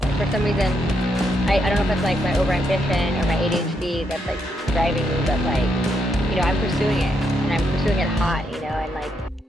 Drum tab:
CC |--------|--------|--------|----x---|
RD |xxxxxxxx|xxxxxxxx|xxxxxxxx|xxxx----|
SD |----o---|----o---|----o---|--------|
BD |o-oo-oo-|o-oo----|o-oo-oo-|o-ooo---|